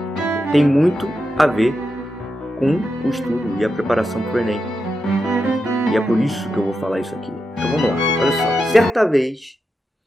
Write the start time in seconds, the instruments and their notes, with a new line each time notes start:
Already playing: grand piano F#2 F#3 B3 F#4
0.16 grand piano G2, cello E4, violin E5
0.36 grand piano G3
0.46 cello D4, violin D5
0.56 cello C4, grand piano E4, violin C5
0.75 grand piano G3
0.86 cello B3, violin B4
0.95 grand piano A1, cello A3, violin A4
1.16 cello C4, grand piano E4 F#4, violin C5
1.36 grand piano B1, cello B3, violin B4
1.57 grand piano B2
1.78 grand piano G4
1.98 grand piano B2
2.19 grand piano B1
2.40 grand piano D#4 B4
2.62 grand piano E2, cello G3, violin G4
2.83 grand piano B2, cello B3, violin B4
3.03 cello C4, grand piano B4, violin C5
3.24 grand piano B2, cello B3, violin B4
3.45 cello F#3, grand piano B3, violin F#4
3.65 grand piano B2, cello G3, violin G4
3.85 grand piano F#2, cello A3, violin A4
4.05 grand piano F#3
4.24 grand piano B4
4.44 grand piano F#3
4.65 grand piano B3
4.84 cello F#3, grand piano F#3, violin F#4
5.04 grand piano G2, cello G3, violin G4
5.24 cello B3, grand piano E4 G4, violin B4
5.44 grand piano A2, cello C4, violin C5
5.65 cello B3, grand piano E4 F#4, violin B4
5.86 grand piano A2, cello A3, violin A4
6.07 cello F#3, grand piano D#4 F#4, violin F#4
6.29 grand piano G2, cello F#3, violin F#4
6.50 grand piano G3
6.72 cello G3, violin G4, grand piano B4
6.93 grand piano G3
7.15 grand piano B3
7.36 grand piano G3
7.57 grand piano E2, cello G#4, violin G#5
7.67 grand piano B2
7.78 grand piano B3, violin B5
7.88 grand piano E4
7.98 grand piano B4, violin C#6
8.08 grand piano E4
8.19 grand piano E5, violin B5
8.28 grand piano B5
8.39 grand piano E5, violin F#5
8.48 grand piano B4
8.58 grand piano E4, violin G#5
8.69 grand piano B3
8.78 grand piano F#2, cello F#4, violin A5